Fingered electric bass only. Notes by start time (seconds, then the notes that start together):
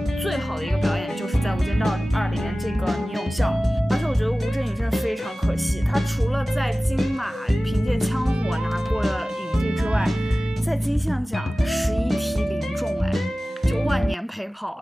0.06 E1
0.70 G#1
1.34 A1
1.59 C#2
1.73 A1
2.11 A1
2.37 E1
2.75 D2
3.38 A1
3.64 A1
3.77 A1
4.15 A1
4.79 C#2
5.43 E2
5.69 C#2
5.82 A1
6.21 A1
6.47 A1
6.85 G1
7.49 A1
7.75 A1
7.88 A1
8.25 A1
8.90 C#2
9.54 E2
9.79 C#2
9.93 A1
10.30 A1
10.56 A1
10.95 G1
11.59 D2
11.84 D2
11.98 D2
12.35 D2
13.00 F#2
13.64 A1
13.89 F#2
14.03 D2